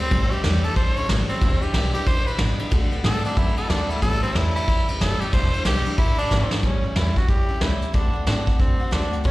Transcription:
0.00 G3 C4 C#4 E4
0.11 A1 A2 E3 G3 C#4 E4, kick, ride
0.31 G3 C#4 E4 G4, muted upright bass stroke, ride
0.44 E2 A2 E3 G3 C#4 E4, snare, ride
0.64 G3 C#4 E4 A4, muted upright bass stroke, ride
0.76 C#2 E3 G3 C#4 E4 C5, kick, ride
0.96 A1 G3 C#4 E4 C#5, ride
1.09 A1 A2 E3 G3 C#4 E4, snare, ride
1.29 G3 C4 C#4 E4, muted upright bass stroke, ride
1.41 E1 E2 B2 E3 G#3 D4 E4, kick, ride
1.62 E3 G#3 D4 E4 G4, muted upright bass stroke, ride
1.74 B1 E2 B2 E3 G#3 D4 E4, snare, ride
1.94 E3 G#3 D4 E4 G4, muted upright bass stroke, ride
2.06 C#2 E3 G#3 D4 E4 C5, kick, ride
2.26 B1 E3 G#3 D4 E4 B4, ride
2.38 A1 E2 B2 E3 G#3 D4 E4, snare, ride
2.59 E3 G#3 D4 E4, muted upright bass stroke, ride
2.71 D2 D3 A3 C4 F#4, kick, ride
2.91 A3 C4 F#4, muted upright bass stroke, ride
3.04 A2 D3 A3 C4 F#4 A4, snare, ride
3.24 A3 C4 D4 F#4, muted upright bass stroke, ride
3.36 F#2 D3 A3 C4 E4 F#4, kick, ride
3.57 D2 A3 C4 F#4 A4, ride
3.69 D2 D3 A3 C4 D4 F#4, snare, ride
3.89 A3 C4 E4 F#4, muted upright bass stroke, ride
4.02 A1 A2 E3 G3 C#4 E4 A4, kick, ride
4.22 G3 C4 C#4 E4, muted upright bass stroke, ride
4.35 E2 A2 E3 G3 C#4 E4, snare, ride
4.55 G3 C#4 E4, muted upright bass stroke, ride
4.67 F#2 E3 G3 C#4 E4, kick, ride
4.88 E2 G3 C#4 E4, ride
5.00 F#1 A2 E3 G3 C#4 E4 A4, snare, ride
5.21 G3 C#4 E4 G4, muted upright bass stroke, ride
5.33 E1 E2 B2 E3 G#3 D4 E4 C5, kick, ride
5.53 E3 G#3 D4 E4, ride
5.65 B1 E2 B2 E3 G#3 D4 E4 G4, snare, ride
5.86 E3 G#3 D4 E4, muted upright bass stroke, ride
5.98 G#1 E3 G#3 D4 E4, kick, ride
6.18 E1 E3 G#3 D4 E4, ride
6.31 G#1 E2 B2 E3 G#3 D4 E4, snare
6.51 E3 G#3 D4 E4, snare
6.63 A1 A2 E3 G3 C#4 E4, kick, closed hi-hat
6.83 G3 C#4 E4, muted upright bass stroke
6.95 E2 A2 E3 G3 C#4 E4, snare, closed hi-hat
7.15 G3 C#4 E4 F#4, kick, closed hi-hat
7.28 F#2 E3 G3 C#4 E4 G4, kick, closed hi-hat
7.49 E2 G3 C#4 E4
7.61 C#2 A2 E3 G3 C#4 E4, snare, closed hi-hat
7.81 G3 C#4 E4, muted upright bass stroke, closed hi-hat
7.93 D2 D3 A3 C4 D4 F#4, kick, closed hi-hat
8.13 A3 C4 F#4, muted upright bass stroke
8.27 A2 D3 A3 C4 D4 F#4, snare, closed hi-hat
8.46 A3 C4 F#4, kick, closed hi-hat
8.59 F#2 D3 A3 C4 F#4, kick, closed hi-hat
8.80 D2 A3 C4 F#4
8.91 D2 D3 A3 C4 D4 F#4, snare, closed hi-hat
9.11 A3 C4 F#4, muted upright bass stroke, closed hi-hat
9.24 A1 A2 E3 G3 C#4 E4, kick, closed hi-hat

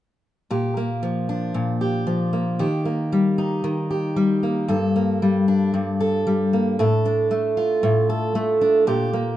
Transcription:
0.51 A#2 G4
0.77 A#3
1.03 F3
1.29 D4
1.54 A#2
1.81 G4
2.07 F3
2.33 A#3
2.59 D#3 G4
2.85 A#3
3.12 G3
3.38 D#4
3.64 D#3
3.91 G4
4.16 G3
4.43 A#3
4.68 G2 A4
4.96 A#3
5.22 G3
5.48 D4
5.74 G2
6.00 A4
6.27 G3
6.53 A#3
6.79 A2 A4
7.05 D4
7.31 A3
7.57 F4
7.83 A2
8.09 A4
8.35 A3
8.61 D4
8.87 A#2 G4
9.13 A#3

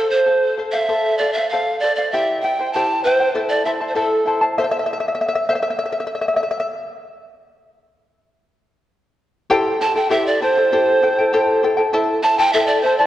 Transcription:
Already playing: A4 C5
0.10 C5 F5
0.26 A4 C5 F5
0.57 A4 C5 F5
0.71 C5 E5 F5
0.89 A4 C5
1.18 A4 C5 D5 F5
1.33 E5
1.37 C5 F5
1.49 A4 F5
1.53 C5 F5
1.80 A4 D5
1.84 C5 F5
1.95 C5 D5 F5
2.11 E4 G4 C5 E5 G5
2.41 E4 C5 E5 G5
2.59 E4 C5 G5
2.73 E4 G4 C5 E5 G5 A5
3.04 E4 C5 E5 G5
3.20 E4 C5 G5
3.35 E4 A4 C5 E5 A5
3.49 D5
3.65 E4 C5 E5 A5
3.81 E4 C5 A5
3.89 C5
3.95 E4 A4 C5 E5 A5
4.26 E4 C5 E5 A5
4.41 E4 C5 A5
4.58 C5 E5
4.64 E5
4.71 E5
4.79 E5
4.86 E5
4.93 E5
5.00 E5
5.08 E5
5.15 E5
5.21 E5
5.28 E5
5.35 E5
5.49 C5 E5
5.55 E5
5.63 E5
5.70 E5
5.79 E5
5.86 E5
5.92 E5
6.00 E5
6.07 E5
6.15 E5
6.21 E5
6.28 E5
6.36 E5
6.43 E5
6.51 E5
6.60 E5
9.50 E4 G4 A4 C5 G5
9.80 E4 A4 C5 G5 A5
9.95 E4 A4 G5
10.10 E4 G4 A4 C5 E5 G5
10.26 D5
10.41 E4 A4 C5 G5
10.57 E4 A4 G5
10.72 E4 G4 A4 C5 G5
11.02 E4 A4 C5 G5
11.19 E4 A4 G5
11.33 E4 G4 A4 C5 G5
11.63 E4 A4 C5 G5
11.77 E4 A4 G5
11.93 E4 A4 C5 E5 A5
12.23 E4 C5 E5 A5
12.39 E4 C5 G5 A5
12.53 E4 A4 C5 E5 A5
12.67 D5
12.82 E4 C5 E5
12.86 A5
12.98 E4 C5 D5 A5

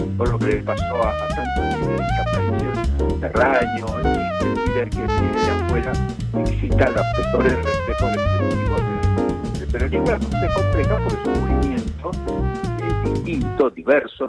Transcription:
0.00 G2
0.26 A#2, hi-hat pedal, ride
0.40 G#3 C4 D#4 F#4 C5, snare, ride
0.51 G#2, ride
0.68 C#5
0.77 F2 F5, hi-hat pedal, ride
0.94 D5
1.02 D#2, ride
1.06 D#5
1.19 ride
1.30 C#2 G#5, hi-hat pedal, ride
1.45 F#5, ride
1.56 D#2 G3 C#4 D#4 F4 A#4 G5, ride
1.71 snare, ride
1.75 A#4
1.81 C2 G3 C#4 D#4 F4 A#4, hi-hat pedal
1.87 C#5
1.97 F5, ride
2.08 A#1 G5, ride
2.26 D#5
2.33 G1, hi-hat pedal, ride
2.38 A#4
2.47 G#3 A#3 C#4 F4 C#5
2.52 G4
2.58 A#1, ride
2.62 G#4
2.74 F4, snare
2.84 C#2, hi-hat pedal, ride
2.99 G3 C#4 D#4 F4 A#4, ride
3.09 D#2, ride
3.35 F2 G3 C#4 D#4 F4 A#4, hi-hat pedal, ride
3.51 F5, muted upright bass stroke
3.61 G#2 F#5, ride
3.76 A#4, snare
3.87 F2 D#5, hi-hat pedal, ride
3.97 D#2
4.03 C2 G#3 C4 D#4 F#4 A#4 F#5, kick, ride
4.14 F#2 F5, ride
4.31 D#5
4.40 G#2 G#3 C4 D#4 F#4 A#4 C5, hi-hat pedal, ride
4.55 A#4, muted upright bass stroke, ride
4.66 A2 B4, ride
4.82 D#4
4.92 G#2 F#4, hi-hat pedal, ride
5.07 A4, kick
5.17 F#2 A3 C4 D#4 F#4 C5, ride
5.21 G#4
5.32 A4, muted upright bass stroke, ride
5.42 F2, hi-hat pedal, ride
5.48 G#4
5.59 F4, ride
5.69 D#2, ride
5.73 C#2 G4
5.83 A#1, ride
5.93 C2, hi-hat pedal, ride
6.09 snare, ride
6.19 A#1, ride
6.34 A#3 D#4 F4 G4 C#5
6.44 G#1, hi-hat pedal, ride
6.70 G1 A#3 C#4 F4 G4 C#5, ride
6.85 C#5, muted upright bass stroke, ride
6.96 A#1 F5, hi-hat pedal, ride
7.12 D#5, kick
7.22 C2 E5, ride
7.37 A#3 C4 E4 G4 C5
7.47 E2 A#4, hi-hat pedal, ride
7.63 C#5, ride
7.74 F2, ride
7.79 C5
7.88 D#5, muted upright bass stroke, kick
7.98 G#2 F5, hi-hat pedal, ride
8.14 D5, ride
8.25 G2 D#5
8.39 G#3 C4 D#4 F4 C5 C#5
8.50 G#2, snare, hi-hat pedal, ride
8.55 C5
8.66 A#4, kick, ride
8.77 A#2, ride
8.82 G#4
8.86 G#2
8.94 F2
9.03 G2, hi-hat pedal, ride
9.16 G#3 C4 D4 F4 A#4, muted upright bass stroke, snare, ride
9.29 F2, ride
9.37 D2
9.44 A#1, snare
9.54 D2, snare, hi-hat pedal, ride
9.69 kick, ride
9.80 D#2, ride
9.93 G3 C#4 D#4 F4 A#4
10.06 C#2, hi-hat pedal, ride
10.21 snare, ride
10.31 A#1 F5, ride
10.40 G1
10.46 D#1 D#5, kick
10.57 G1 D5, hi-hat pedal, ride
10.72 C#5, kick, ride
10.83 A#1 D5, ride
10.98 A#4
11.09 D2 G#4, hi-hat pedal, ride
11.24 G#3 C4 D4 F4 F#4 A#4, ride
11.35 C2, snare, ride
11.39 G4
11.49 G#3 C4 D4 F4 G4, kick
11.61 F2, hi-hat pedal, ride
11.77 snare, ride
11.86 D#2, ride
12.12 C#2 F4, hi-hat pedal, ride
12.26 G3 C#4 D#4 F4 A#4, kick, ride
12.38 C2 G4
12.52 muted upright bass stroke, snare
12.63 A#1 F4, hi-hat pedal, ride
12.78 G#4, ride
12.89 G#1, ride
13.04 G#3 C4 D#4 F#4 A#4, snare
13.15 C2, hi-hat pedal, ride
13.24 snare
13.32 snare
13.41 G#1 F#4, ride
13.55 muted upright bass stroke

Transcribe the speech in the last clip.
o lo que le pasó a, a tantos líderes que aparecieron, Terraño, siempre el líder que viene de afuera excita los peores reflejos defensivos de, del peronismo. La cosa es compleja porque es un movimiento eh, distinto, diverso.